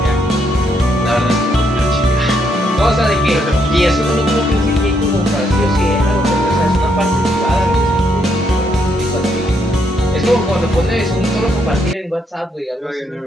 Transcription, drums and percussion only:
0.05 kick medium
0.05 closed hi-hat medium
0.30 snare loud
0.30 closed hi-hat medium
0.55 kick medium
0.55 closed hi-hat medium
0.80 kick loud
0.80 closed hi-hat medium
1.05 closed hi-hat medium
1.30 snare loud
1.30 closed hi-hat loud
1.54 kick medium
1.54 closed hi-hat medium
1.79 kick medium
1.79 closed hi-hat medium
2.04 kick medium
2.04 closed hi-hat medium
2.29 snare loud
2.29 closed hi-hat medium
2.54 open hi-hat medium
2.78 kick loud
2.78 closed hi-hat medium
3.04 closed hi-hat medium
3.28 snare loud
3.28 closed hi-hat loud
3.53 kick medium
3.53 closed hi-hat medium
3.77 kick medium
3.77 closed hi-hat medium
4.03 closed hi-hat medium
4.27 snare loud
4.27 closed hi-hat loud
4.52 kick medium
4.52 open hi-hat medium
4.76 kick loud
4.76 closed hi-hat medium
5.01 closed hi-hat medium
5.26 snare loud
5.26 closed hi-hat loud
5.50 kick medium
5.50 snare soft
5.50 closed hi-hat medium
5.75 kick medium
5.75 closed hi-hat medium
6.00 kick medium
6.00 closed hi-hat medium
6.25 snare loud
6.25 closed hi-hat medium
6.50 open hi-hat medium
6.75 kick loud
6.75 closed hi-hat medium
7.00 closed hi-hat medium
7.25 snare loud
7.25 closed hi-hat loud
7.49 kick medium
7.49 closed hi-hat medium
7.74 kick medium
7.74 closed hi-hat medium
7.99 kick loud
7.99 closed hi-hat medium
8.24 snare loud
8.24 closed hi-hat medium
8.49 kick loud
8.49 closed hi-hat medium
8.74 kick loud
8.74 closed hi-hat medium
8.99 closed hi-hat medium
9.24 snare loud
9.24 closed hi-hat medium
9.49 kick medium
9.49 closed hi-hat medium
9.73 kick medium
9.73 closed hi-hat medium
9.98 kick medium
9.98 closed hi-hat medium
10.23 snare loud
10.23 closed hi-hat medium
10.49 open hi-hat medium
10.73 kick loud
10.73 closed hi-hat medium
10.99 closed hi-hat medium
11.24 snare loud
11.24 closed hi-hat medium
11.48 kick medium
11.48 snare soft
11.48 closed hi-hat medium
11.73 kick medium
11.73 snare soft
11.86 snare soft

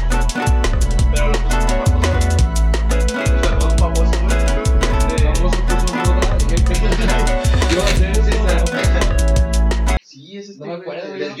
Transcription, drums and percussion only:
0.12 cross-stick medium
0.12 closed hi-hat medium
0.12 shaker medium
0.21 shaker soft
0.29 closed hi-hat medium
0.47 kick loud
0.47 closed hi-hat medium
0.47 shaker medium
0.64 snare loud
0.64 closed hi-hat medium
0.73 kick medium
0.73 cross-stick soft
0.81 closed hi-hat medium
0.81 shaker medium
0.91 closed hi-hat soft
0.99 kick loud
0.99 closed hi-hat medium
1.16 closed hi-hat medium
1.16 shaker medium
1.34 snare loud
1.34 closed hi-hat medium
1.51 closed hi-hat medium
1.51 shaker medium
1.61 shaker soft
1.69 closed hi-hat medium
1.86 kick loud
1.86 closed hi-hat medium
1.86 shaker medium
2.04 snare loud
2.04 closed hi-hat medium
2.13 kick medium
2.21 closed hi-hat medium
2.21 shaker medium
2.30 closed hi-hat soft
2.30 shaker soft
2.39 kick loud
2.39 closed hi-hat medium
2.56 closed hi-hat medium
2.56 shaker medium
2.74 snare loud
2.74 closed hi-hat medium
2.91 cross-stick soft
2.91 closed hi-hat medium
2.91 shaker medium
3.00 shaker soft
3.08 closed hi-hat medium
3.26 kick loud
3.26 closed hi-hat medium
3.26 shaker medium
3.43 snare loud
3.43 closed hi-hat medium
3.52 kick medium
3.52 cross-stick soft
3.61 closed hi-hat medium
3.61 shaker medium
3.70 closed hi-hat soft
3.78 kick loud
3.78 closed hi-hat loud
3.96 closed hi-hat medium
3.96 shaker medium
4.13 snare loud
4.13 closed hi-hat medium
4.30 closed hi-hat medium
4.30 shaker medium
4.39 shaker soft
4.48 closed hi-hat loud
4.65 kick loud
4.65 closed hi-hat medium
4.65 shaker medium
4.83 snare loud
4.83 closed hi-hat medium
4.92 kick medium
5.00 closed hi-hat medium
5.00 shaker medium
5.10 closed hi-hat soft
5.18 kick loud
5.18 closed hi-hat loud
5.35 closed hi-hat medium
5.35 shaker medium
5.53 snare loud
5.53 closed hi-hat loud
5.70 cross-stick soft
5.70 closed hi-hat medium
5.70 shaker medium
5.79 shaker soft
5.87 closed hi-hat loud
6.05 kick loud
6.05 closed hi-hat medium
6.05 shaker medium
6.22 snare loud
6.22 closed hi-hat medium
6.31 kick medium
6.31 cross-stick soft
6.40 closed hi-hat medium
6.40 shaker medium
6.49 closed hi-hat soft
6.57 kick loud
6.57 closed hi-hat loud
6.66 cross-stick soft
6.66 closed hi-hat soft
6.75 closed hi-hat medium
6.75 shaker medium
6.92 snare loud
6.92 closed hi-hat loud
7.01 shaker soft
7.10 closed hi-hat medium
7.10 shaker medium
7.19 shaker soft
7.27 closed hi-hat loud
7.45 kick loud
7.45 closed hi-hat medium
7.45 shaker medium
7.54 cross-stick medium
7.62 snare loud
7.62 closed hi-hat medium
7.71 kick medium
7.71 clap medium
7.79 closed hi-hat medium
7.79 shaker medium
7.89 clap loud
7.89 closed hi-hat soft
7.89 shaker soft
7.97 kick loud
7.97 closed hi-hat medium
8.14 closed hi-hat medium
8.14 shaker medium
8.32 snare loud
8.32 closed hi-hat loud
8.49 cross-stick medium
8.49 closed hi-hat medium
8.49 shaker medium
8.58 shaker soft
8.66 closed hi-hat loud
8.84 kick loud
8.84 closed hi-hat medium
8.84 shaker medium
9.01 snare loud
9.01 closed hi-hat loud
9.11 kick medium
9.11 cross-stick soft
9.19 closed hi-hat medium
9.19 shaker medium
9.28 closed hi-hat soft
9.36 kick loud
9.36 closed hi-hat medium
9.54 closed hi-hat medium
9.54 shaker medium
9.71 snare loud
9.71 closed hi-hat loud
9.88 closed hi-hat medium
9.88 shaker medium

